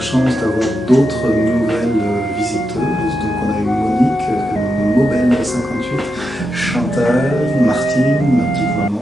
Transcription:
Already playing: grand piano D#2 A#2 F#3 D#4 F4, flute C#5
0.17 grand piano D#4
0.41 grand piano F4
0.64 grand piano F#3
0.88 grand piano D#2, flute D#5
1.14 grand piano A#2
1.37 grand piano F#3
1.61 grand piano D#4
1.84 grand piano F4, flute F5
2.08 grand piano D#4
2.31 grand piano F4
2.54 grand piano F#3
2.76 grand piano G#1, flute G#5
2.98 grand piano D#2
3.20 grand piano G#3
3.42 grand piano C4
3.65 grand piano F#4, flute F#5
3.87 grand piano C4
4.10 grand piano F#4
4.32 grand piano G#3
4.55 grand piano G#1, flute D#5
4.78 grand piano D#2
5.00 grand piano G#3
5.24 grand piano C4
5.47 grand piano F#4, flute C5
5.71 grand piano C4
5.93 grand piano F#4
6.16 grand piano G#3
6.39 grand piano F1
6.62 grand piano C2
6.85 grand piano G#3, flute D5
7.07 grand piano C4
7.30 grand piano G4, flute D#5
7.53 grand piano C4
7.76 grand piano G4
7.99 grand piano G#3
8.20 grand piano F1, flute F5
8.44 grand piano C2
8.66 grand piano G#3

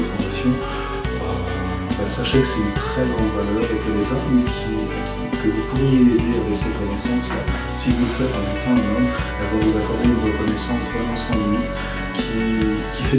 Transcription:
Already playing: analog synth bass F#1, overdriven electric guitar F#3 A3 C#4 F#4, clean electric guitar A3 C#4 F#4, electric slide guitar A4, ambient pad A4 C#5 F#5 C#6
0.19 analog synth bass F#1, overdriven electric guitar F#2 C#3 A3 C#4, electric slide guitar G4, snare, closed hi-hat
0.62 analog synth bass F#1, overdriven electric guitar A3 C#4, closed hi-hat
1.04 analog synth bass B1, overdriven electric guitar B2 F#3 A3 D4 A4, clean electric guitar F#4, electric slide guitar A4, ambient pad D5 B5, kick, closed hi-hat
1.46 overdriven electric guitar A3 D4 A4, closed hi-hat
1.89 analog synth bass B1, overdriven electric guitar B2 F#3 A3 D4 A4, snare, closed hi-hat
2.32 analog synth bass B1, overdriven electric guitar A3 D4 A4, electric slide guitar B4, kick, closed hi-hat
2.76 analog synth bass B1, overdriven electric guitar F#3 A3 D4 A4, clean electric guitar F#4, electric slide guitar A4, kick, closed hi-hat
3.18 analog synth bass B1, overdriven electric guitar A3 D4 A4, kick, closed hi-hat
3.61 analog synth bass B1, overdriven electric guitar B2 F#3 A3 D4 A4, clean electric guitar F#4, snare, closed hi-hat
3.67 electric slide guitar G4
4.04 analog synth bass B1, overdriven electric guitar A3 D4 A4, electric slide guitar F#4, closed hi-hat
4.46 analog synth bass G1, overdriven electric guitar G3 B3 D4 A4, electric slide guitar G4, ambient pad A4 A5, clean electric guitar B4, kick, closed hi-hat
4.89 overdriven electric guitar D4 A4, clean electric guitar G4, electric slide guitar A4, closed hi-hat
4.94 overdriven electric guitar B3
5.33 analog synth bass G1, overdriven electric guitar G3 B3 D4 A4, electric slide guitar G4, snare, closed hi-hat
5.75 analog synth bass G1, overdriven electric guitar B3 D4 A4, electric slide guitar F#4, kick, closed hi-hat
6.18 analog synth bass B1, clean electric guitar B2, overdriven electric guitar F#3 B3 C#4 F#4, ambient pad B4 C#5 F#5 C#6, kick, closed hi-hat
6.61 analog synth bass B1, overdriven electric guitar B3 C#4 F#4, kick, closed hi-hat
7.04 analog synth bass B1, overdriven electric guitar B2 F#3 B3 C#4 F#4, snare, closed hi-hat
7.46 analog synth bass B1, overdriven electric guitar B3 C#4 F#4, kick, closed hi-hat
7.90 analog synth bass B1, overdriven electric guitar B2 F#3 A3 D4 F#4, ambient pad D4 A4 F#5 B5, kick, crash
8.12 clean electric guitar A3
8.32 overdriven electric guitar A3 D4 F#4, electric slide guitar D5, ride
8.56 clean electric guitar F#4
8.75 analog synth bass B1, overdriven electric guitar B2 F#3 A3 D4 F#4, electric slide guitar C#5, snare, ride, tambourine
8.98 clean electric guitar F#4
9.18 analog synth bass B1, overdriven electric guitar A3 D4 F#4, electric slide guitar B4, kick, ride
9.41 clean electric guitar A3
9.61 analog synth bass B1, clean electric guitar B2, overdriven electric guitar F#3 A3 D4 F#4, kick, ride
9.84 clean electric guitar A3
10.03 analog synth bass C#2, overdriven electric guitar A3 D4 F#4, kick, ride
10.26 clean electric guitar F#4
10.47 analog synth bass B1, overdriven electric guitar B2 F#3 A3 D4 F#4, snare, ride, tambourine
10.69 clean electric guitar F#4
10.90 analog synth bass E1, overdriven electric guitar A3 D4 F#4, ride
11.12 clean electric guitar A3
11.32 analog synth bass F#1, overdriven electric guitar F#2 C#3 F#3 A3 C#4 F#4, electric slide guitar C#5, ambient pad C#5 C#6, kick, ride
11.55 clean electric guitar A3
11.75 overdriven electric guitar F#3 A3 C#4 F#4, ride
11.97 clean electric guitar F#4
12.18 analog synth bass F#1, overdriven electric guitar F#2 C#3 F#3 A3 C#4 F#4, electric slide guitar A4, snare, ride, tambourine
12.40 clean electric guitar F#4
12.61 analog synth bass F#1, overdriven electric guitar F#3 A3 C#4 F#4, kick, ride
12.83 clean electric guitar A3
13.03 analog synth bass F#1, clean electric guitar F#2, overdriven electric guitar F#3 A3 C#4 F#4, electric slide guitar A4, kick, ride

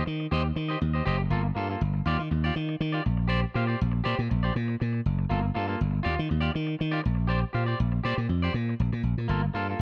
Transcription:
0.05 slap bass D#3, muted clean electric guitar stroke
0.20 muted clean electric guitar stroke
0.31 slap bass D#2, clean electric guitar G4 C5 D#5
0.45 muted clean electric guitar stroke
0.56 slap bass D#3, muted clean electric guitar stroke
0.68 clean electric guitar G4 C5 D#5
0.81 slap bass D#2, muted clean electric guitar stroke
0.94 clean electric guitar G4 C5 D#5
1.06 slap bass F#1, clean electric guitar G4 C5 D#5
1.19 muted clean electric guitar stroke
1.30 slap bass G1, clean electric guitar A#3 F4 A4
1.44 muted clean electric guitar stroke
1.55 slap bass G2, clean electric guitar A#3 F4 A4
1.70 clean electric guitar A#3 F4 A4
1.81 slap bass G1
1.94 muted clean electric guitar stroke
2.06 slap bass D#2, clean electric guitar F4 G4 D5
2.19 slap bass D#3, muted clean electric guitar stroke
2.31 slap bass D#2, muted clean electric guitar stroke
2.44 clean electric guitar F4 G4 D5
2.56 slap bass D#3, muted clean electric guitar stroke
2.69 muted clean electric guitar stroke
2.80 slap bass D#3, muted clean electric guitar stroke
2.92 clean electric guitar F4 G4 D5
3.05 slap bass A#1, muted clean electric guitar stroke
3.17 muted clean electric guitar stroke
3.28 clean electric guitar G4 C5 D5
3.43 muted clean electric guitar stroke
3.54 slap bass A#2, clean electric guitar G4 C5 F5
3.67 clean electric guitar G4 C5 D5
3.81 slap bass A#1
3.92 muted clean electric guitar stroke
4.04 slap bass A#2, clean electric guitar G4 C5 D5
4.18 slap bass A#2, muted clean electric guitar stroke
4.29 slap bass A#1, muted clean electric guitar stroke
4.43 clean electric guitar G4 C5 D5
4.55 slap bass A#2, muted clean electric guitar stroke
4.68 muted clean electric guitar stroke
4.80 slap bass A#2, muted clean electric guitar stroke
4.93 muted clean electric guitar stroke
5.06 slap bass F#1
5.19 muted clean electric guitar stroke
5.30 slap bass G1, clean electric guitar A#3 F4 A4
5.42 muted clean electric guitar stroke
5.55 slap bass G2, clean electric guitar A#3 F4 A4
5.68 clean electric guitar A#3 F4 A4
5.81 slap bass G1
5.91 muted clean electric guitar stroke
6.03 slap bass D#2, clean electric guitar F4 G4 D5
6.17 slap bass D#3, muted clean electric guitar stroke
6.29 slap bass D#2, muted clean electric guitar stroke
6.41 clean electric guitar F4 G4 D5
6.53 slap bass D#3, muted clean electric guitar stroke
6.67 muted clean electric guitar stroke
6.79 slap bass D#3, muted clean electric guitar stroke
6.91 clean electric guitar F4 G4 D5
7.03 slap bass A#1, muted clean electric guitar stroke
7.15 muted clean electric guitar stroke
7.27 clean electric guitar G4 C5 D5
7.42 muted clean electric guitar stroke
7.53 slap bass A#2, clean electric guitar G4 C5 F5
7.66 clean electric guitar G4 C5 D5
7.80 slap bass A#1
7.92 muted clean electric guitar stroke
8.04 slap bass A#2, clean electric guitar G4 C5 D5
8.17 slap bass A#2, muted clean electric guitar stroke
8.29 slap bass F2, muted clean electric guitar stroke
8.42 clean electric guitar G4 C5 D5
8.54 slap bass A#2, muted clean electric guitar stroke
8.69 muted clean electric guitar stroke
8.80 slap bass A#1, muted clean electric guitar stroke
8.93 slap bass A#2, muted clean electric guitar stroke
9.03 slap bass A#1
9.18 slap bass A#2, muted clean electric guitar stroke
9.28 slap bass G1, clean electric guitar A#3 F4 A4
9.44 muted clean electric guitar stroke
9.54 slap bass G2, clean electric guitar A#3 F4 A4
9.70 clean electric guitar A#3 F4 A4

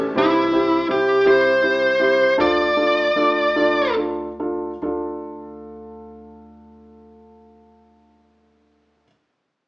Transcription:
Already playing: upright bass A#1, steel-string acoustic guitar E3 A3 C#4 G4, string section G4 C#5 A5
0.15 upright bass C2, felt piano C4 E4 G4, lead electric guitar E4
0.52 felt piano C4 E4 G4
0.88 upright bass C2, felt piano C4 E4 G4, lead electric guitar G4
1.25 felt piano C4 E4 G4, lead electric guitar C5
1.62 felt piano C4 E4 G4
1.99 felt piano C4 E4 G4
2.38 upright bass D2, felt piano D4 F4 A4, lead electric guitar D5
2.77 felt piano D4 F4 A4
3.15 upright bass D2, felt piano D4 F4 A4
3.56 felt piano D4 F4 A4
3.96 felt piano D4 F4 A4
4.40 felt piano D4 F4 A4
4.82 upright bass D2, felt piano D4 F4 A4

